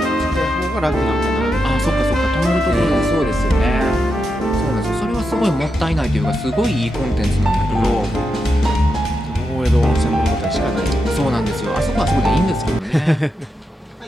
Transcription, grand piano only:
0.00 0.15 A3 medium
0.00 0.16 C4 medium
0.00 0.16 D#4 medium
0.00 0.16 G4 medium
0.93 1.37 A#2 medium
0.93 1.37 D4 medium
0.93 1.37 E4 medium
0.93 1.37 G4 medium
2.90 3.01 A#3 medium
2.90 3.01 D4 medium
2.90 3.01 E4 medium
2.90 3.02 G4 medium
3.80 3.91 A3 medium
3.80 3.91 C4 medium
3.80 3.92 D#4 medium
3.80 3.92 G4 medium
4.40 4.80 A3 medium
4.40 4.80 C4 medium
4.40 4.81 D#4 medium
4.40 4.81 G4 medium
5.31 5.42 A#3 medium
5.31 5.42 D4 medium
5.31 5.43 E4 medium
5.31 5.43 A4 medium
6.24 6.51 F5 medium
6.53 6.80 D#5 medium
6.94 7.39 C4 medium
6.94 7.39 D#4 soft
6.94 7.39 G4 soft
6.94 7.39 A4 medium
7.46 7.72 A5 loud
7.75 8.02 G5 medium
8.14 8.59 C4 medium
8.14 8.59 D4 medium
8.14 8.59 F4 medium
8.14 8.59 G#4 medium
8.65 8.92 A#5 loud
8.95 9.22 G#5 medium
9.82 10.23 A3 medium
9.82 10.23 C4 medium
9.82 10.23 D#4 medium
9.82 10.23 G4 medium
10.13 10.25 G5 medium
10.27 10.44 F5 medium
10.44 10.55 E5 medium
10.54 10.99 G#3 medium
10.54 10.99 C4 medium
10.54 11.00 D4 medium
10.54 11.00 F4 medium
10.59 10.75 D5 medium
10.77 10.87 A#4 medium
10.90 11.05 G4 medium
11.07 11.17 A#4 loud
11.20 11.36 G#4 medium
11.38 11.48 A4 medium
11.51 11.66 A#4 medium
11.66 11.77 C5 medium
11.78 11.94 D5 medium
11.95 12.06 F5 medium
12.08 12.24 G5 medium
12.25 12.35 A3 medium
12.25 12.35 C4 medium
12.25 12.36 D#4 medium
12.25 12.36 G4 medium
12.25 12.79 A5 loud
12.67 12.79 A3 medium
12.67 12.79 C4 medium
12.67 12.79 D#4 medium
12.67 12.79 G4 medium

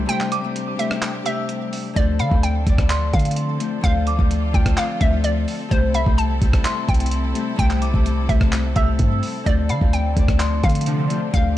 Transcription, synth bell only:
0.32 0.54 D6 loud
1.26 1.92 E6 medium
2.20 2.42 B5 medium
2.90 3.80 C6 medium
4.07 4.30 D6 medium
5.95 6.17 B5 medium
6.65 7.55 C6 medium
7.82 8.04 D6 medium
8.76 9.42 E6 medium
9.70 9.92 B5 medium
10.40 11.30 C6 medium

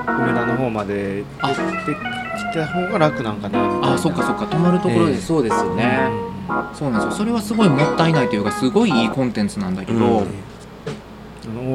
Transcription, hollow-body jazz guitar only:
0.25 0.36 F#3 medium
0.25 0.36 A#3 medium
0.25 0.36 E4 medium
0.25 0.36 G#4 medium
1.57 1.68 F#3 medium
1.57 1.68 A#3 medium
1.57 1.68 E4 medium
1.57 1.68 G#4 medium
3.53 3.96 B3 medium
3.53 3.96 D#4 medium
3.53 3.97 F4 medium
4.20 4.50 G#3 medium
4.20 4.50 G#4 medium
4.52 4.64 F#3 medium
4.52 4.63 F#4 medium
4.65 4.95 G#3 medium
4.65 4.95 G#4 medium
5.51 5.81 A#3 medium
5.51 5.81 A#4 medium
5.83 5.95 G#3 medium
5.83 5.95 G#4 medium
5.97 6.27 A#3 medium
5.97 6.27 A#4 medium
7.61 7.80 G#4 medium
7.81 7.93 B4 medium
7.93 8.13 G#4 medium
8.14 8.44 B4 loud
8.47 8.58 G#4 medium

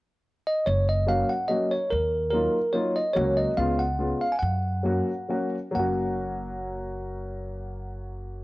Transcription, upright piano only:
1.07 1.30 F#3 medium
1.07 1.30 A#3 medium
1.07 1.30 C#4 medium
1.07 1.30 F#4 medium
1.49 1.72 F#3 medium
1.49 1.72 A#3 soft
1.49 1.72 C#4 soft
1.49 1.73 F#4 medium
2.32 2.55 F#3 soft
2.32 2.55 A#3 soft
2.32 2.55 D#4 soft
2.32 2.56 F4 medium
2.73 2.96 F#3 soft
2.73 2.96 A#3 soft
2.73 2.96 D#4 soft
2.73 2.97 F4 medium
3.15 3.49 F#3 medium
3.15 3.49 A#3 medium
3.15 3.50 C#4 medium
3.15 3.50 F#4 medium
3.57 3.79 G#3 medium
3.57 3.80 B3 medium
3.57 3.80 C#4 soft
3.57 3.80 F4 medium
3.99 4.21 G#3 medium
3.99 4.21 B3 soft
3.99 4.22 C#4 soft
3.99 4.22 F4 medium
4.83 5.08 F#3 medium
4.83 5.08 A#3 soft
4.83 5.09 C#4 soft
4.83 5.09 F#4 medium
5.28 5.53 F#3 soft
5.28 5.54 A#3 soft
5.28 5.54 C#4 medium
5.28 5.54 F#4 medium
5.71 8.44 F#3 medium
5.71 8.44 A#3 medium
5.76 8.44 C#4 medium
5.76 8.44 F#4 medium

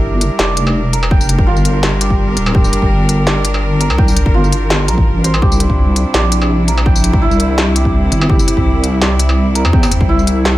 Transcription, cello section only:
0.00 5.38 G3 medium
0.00 5.38 D4 medium
0.00 5.38 A#4 medium
5.42 10.57 C3 medium
5.42 10.57 G3 medium
5.42 8.27 D4 medium
5.42 10.57 E4 medium
8.30 10.57 C4 medium

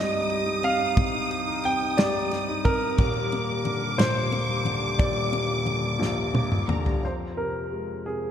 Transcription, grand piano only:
0.00 0.60 D#5 medium
0.64 1.61 F5 loud
1.65 1.99 G5 loud
1.97 2.67 D5 loud
2.65 4.03 A#4 loud
3.98 5.02 C5 loud
4.99 6.65 D5 medium
7.05 7.12 C5 medium
7.37 8.07 A#4 medium
8.06 8.31 G#4 medium

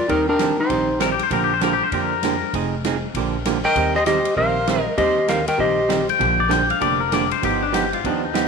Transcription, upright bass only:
0.09 0.58 D#2 medium
0.70 1.19 A#1 medium
1.31 1.80 A#1 medium
1.92 2.41 F2 medium
2.53 3.03 F1 medium
3.15 3.64 A#1 medium
3.76 4.25 D#2 medium
4.37 4.86 A#1 medium
4.98 5.47 D#2 medium
5.59 6.08 A#1 medium
6.20 6.69 A#1 medium
6.82 7.31 F1 medium
7.43 7.92 G1 medium
8.04 8.48 D#2 medium

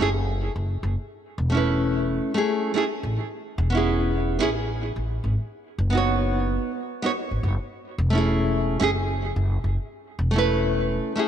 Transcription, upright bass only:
0.00 0.51 F#1 medium
0.56 0.77 F#1 medium
0.83 0.95 F#1 loud
1.38 2.16 E1 loud
3.03 3.15 A1 medium
3.58 4.36 E1 loud
4.41 4.91 A1 medium
4.96 5.17 A1 medium
5.24 5.35 G#1 medium
5.78 6.56 F#1 loud
7.31 7.40 G#1 medium
7.43 7.55 F#1 loud
7.98 8.76 E1 loud
8.81 9.31 F#1 medium
9.36 9.58 F#1 loud
9.64 9.75 F#1 medium
10.19 10.96 E1 loud

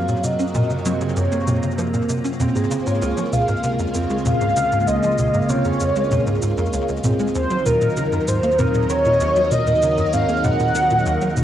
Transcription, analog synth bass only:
0.08 0.15 A#2 medium
0.24 0.35 C3 medium
0.39 0.46 C#4 medium
0.55 0.61 A#2 loud
0.70 0.81 C#3 medium
0.85 0.92 F#3 loud
1.01 1.16 C#3 medium
1.16 1.28 F#2 loud
1.32 1.39 A#3 medium
1.47 1.59 F#2 medium
1.63 1.70 C#3 medium
1.78 1.93 F3 medium
1.94 2.00 A#2 medium
2.09 2.20 C3 medium
2.24 2.31 C#4 medium
2.40 2.47 F2 loud
2.55 2.67 G#2 medium
2.71 2.78 C#3 loud
2.86 3.01 G#2 medium
3.02 3.13 C#2 loud
3.17 3.24 F3 medium
3.32 3.44 C#2 medium
3.48 3.55 G#2 medium
3.63 3.78 C3 medium
3.79 3.86 F2 medium
3.95 4.06 F2 medium
4.10 4.17 G#3 medium
4.25 4.32 F2 loud
4.41 4.52 G#2 medium
4.56 4.63 C#3 loud
4.72 4.87 G#2 medium
4.88 4.99 C#2 loud
5.03 5.10 F3 medium
5.18 5.30 C#2 medium
5.34 5.41 G#2 medium
5.49 5.64 C3 medium
5.65 5.72 F2 medium
5.80 5.92 F2 medium
5.96 6.03 G#3 medium
6.11 6.18 F2 loud
6.27 6.38 G#2 medium
6.42 6.54 G#2 medium
6.57 6.69 F2 loud
6.73 6.80 C#2 medium
6.88 7.00 C#2 medium
7.04 7.15 G#2 medium
7.19 7.26 G#3 medium
7.35 7.46 D#2 loud
7.50 7.57 F#3 medium
7.66 7.77 D#2 medium
7.81 7.88 A#2 medium
7.97 8.11 C#3 medium
8.12 8.19 F#2 medium
8.28 8.39 G#2 medium
8.43 8.50 A#3 medium
8.59 8.65 F#2 loud
8.74 8.85 A#2 medium
8.90 8.96 D#3 loud
9.05 9.20 A#2 medium
9.21 9.32 D#2 loud
9.36 9.43 F#3 medium
9.52 9.63 D#2 medium
9.67 9.74 A#2 medium
9.82 9.97 C#3 medium
9.98 10.05 F#2 medium
10.13 10.25 G#2 medium
10.29 10.36 A#3 medium
10.44 10.51 F#2 loud
10.59 10.71 A#2 medium
10.75 10.82 D#3 loud
10.90 11.05 A#2 medium
11.06 11.17 D#2 loud
11.22 11.28 F#3 medium
11.37 11.43 D#2 medium

